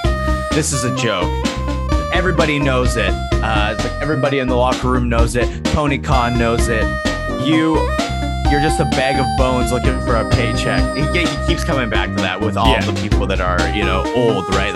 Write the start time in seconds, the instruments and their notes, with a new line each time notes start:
0.04 picked electric bass C2, synth arpeggio sound F4, soprano saxophone D#5, kick, closed hi-hat
0.28 synth arpeggio sound D#4, kick, closed hi-hat
0.51 picked electric bass D#2, synth arpeggio sound D4, snare, closed hi-hat
0.73 soprano saxophone D5, closed hi-hat
0.87 picked electric bass C3
0.96 synth arpeggio sound C4, soprano saxophone C5, closed hi-hat
1.20 picked electric bass C2, synth arpeggio sound D#4, soprano saxophone A#4, snare, closed hi-hat
1.43 synth arpeggio sound D4, soprano saxophone C5, snare, closed hi-hat
1.56 picked electric bass C2
1.68 synth arpeggio sound D4, snare, closed hi-hat
1.89 picked electric bass D#2, synth arpeggio sound D#4, soprano saxophone D5, kick, closed hi-hat
2.14 synth arpeggio sound F4, kick, closed hi-hat
2.27 picked electric bass C2
2.36 synth arpeggio sound D#4, soprano saxophone C5, snare, closed hi-hat
2.61 picked electric bass C2, synth arpeggio sound D#4, closed hi-hat
2.83 soprano saxophone D#5, kick, closed hi-hat
2.97 picked electric bass C2
3.08 synth arpeggio sound F4, soprano saxophone F5, kick, closed hi-hat
3.31 picked electric bass C2, synth arpeggio sound F4, soprano saxophone D#5, kick, closed hi-hat
3.55 synth arpeggio sound D#4, kick, closed hi-hat
3.78 picked electric bass F1, synth arpeggio sound D3, snare, closed hi-hat
4.02 closed hi-hat
4.13 picked electric bass C3
4.25 synth arpeggio sound C4, closed hi-hat
4.48 picked electric bass C2, synth arpeggio sound D#4, closed hi-hat
4.72 synth arpeggio sound D4, snare, closed hi-hat
4.82 picked electric bass C2
4.94 synth arpeggio sound D4, closed hi-hat
5.18 picked electric bass F1, synth arpeggio sound D#4, kick, closed hi-hat
5.41 synth arpeggio sound F4, kick, snare, closed hi-hat
5.54 picked electric bass D#2
5.65 synth arpeggio sound D#4, snare, closed hi-hat
5.87 picked electric bass D#2, synth arpeggio sound D#4, closed hi-hat
6.11 soprano saxophone F5, kick, closed hi-hat
6.23 picked electric bass D#2
6.35 synth arpeggio sound F4, kick, closed hi-hat
6.57 picked electric bass C2, tonewheel organ G3 B3 D4 F4, synth arpeggio sound F4, soprano saxophone D#5, kick, closed hi-hat
6.81 synth arpeggio sound D#4, kick, closed hi-hat
7.05 picked electric bass F1, synth arpeggio sound D4, snare, closed hi-hat
7.27 tonewheel organ G3 B3 D4 F4, closed hi-hat
7.31 soprano saxophone D5
7.40 picked electric bass C3
7.52 synth arpeggio sound B3, soprano saxophone C5, closed hi-hat
7.74 picked electric bass C2, synth arpeggio sound D#4, soprano saxophone B4, closed hi-hat
7.88 soprano saxophone D#5
7.98 synth arpeggio sound D4, soprano saxophone F5, snare, closed hi-hat
8.09 picked electric bass C2
8.22 synth arpeggio sound D4, closed hi-hat
8.45 picked electric bass F1, synth arpeggio sound D#4, soprano saxophone G5, kick, closed hi-hat
8.68 synth arpeggio sound F4, kick, closed hi-hat
8.79 picked electric bass D2
8.92 synth arpeggio sound D4, soprano saxophone G5, snare, closed hi-hat
9.14 picked electric bass D2, synth arpeggio sound D4, closed hi-hat
9.38 soprano saxophone F5, kick, closed hi-hat
9.49 picked electric bass D2
9.61 synth arpeggio sound F4, kick, closed hi-hat
9.83 picked electric bass C2, tonewheel organ G3 C4 D#4, synth arpeggio sound F4, soprano saxophone D#5, kick, closed hi-hat
10.07 synth arpeggio sound D#4, kick, closed hi-hat
10.31 picked electric bass A#1, synth arpeggio sound D3, snare, closed hi-hat
10.52 tonewheel organ G3 C4 D#4, kick, closed hi-hat
10.66 picked electric bass C3
10.77 synth arpeggio sound C4, kick, closed hi-hat
11.01 picked electric bass C2, synth arpeggio sound D#4, closed hi-hat
11.24 synth arpeggio sound D4, snare, closed hi-hat
11.37 picked electric bass C2
11.48 synth arpeggio sound D4, kick, closed hi-hat
11.71 picked electric bass A#1, synth arpeggio sound D#4, closed hi-hat
11.94 synth arpeggio sound F4, kick, closed hi-hat
12.06 picked electric bass G2
12.18 synth arpeggio sound D#4, snare, closed hi-hat
12.41 picked electric bass G2, synth arpeggio sound D#4, closed hi-hat
12.65 kick, high tom
12.76 picked electric bass G2
12.81 snare
12.89 synth arpeggio sound F4
12.96 snare
13.10 picked electric bass C2, tonewheel organ G#3 C4 D#4 G4, synth arpeggio sound F4, kick, closed hi-hat
13.35 kick, closed hi-hat
13.47 picked electric bass C2
13.58 synth arpeggio sound D#4, soprano saxophone G4, snare, closed hi-hat
13.82 picked electric bass C2, synth arpeggio sound F4, soprano saxophone G#4, closed hi-hat
14.04 synth arpeggio sound D#4, soprano saxophone A#4, snare, closed hi-hat
14.16 picked electric bass C3
14.28 synth arpeggio sound C4, soprano saxophone G#4, closed hi-hat
14.52 picked electric bass C2, synth arpeggio sound G4, snare, closed hi-hat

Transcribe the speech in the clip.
this is a joke. Everybody knows it. Uh, it's like everybody in the locker room knows it. Tony Khan knows it. You, you're just a bag of bones looking for a paycheck. He, he keeps coming back to that with all Yeah. the people that are you know old, right?